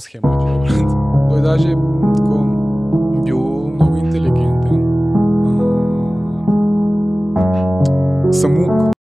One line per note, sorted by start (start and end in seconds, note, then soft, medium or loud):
0.23 3.77 C#2 soft
0.69 2.44 G#2 soft
1.14 2.88 C#3 soft
1.58 2.91 E3 soft
2.03 3.77 G#3 soft
2.92 3.79 E3 soft
3.81 7.31 E2 soft
4.26 6.00 B2 soft
4.71 6.44 E3 soft
5.15 6.46 G#3 soft
5.59 7.32 B3 soft
6.48 7.33 G#3 soft
7.36 8.93 F#2 soft
7.80 8.93 C#3 soft
8.24 8.93 F#3 soft
8.68 8.93 A3 soft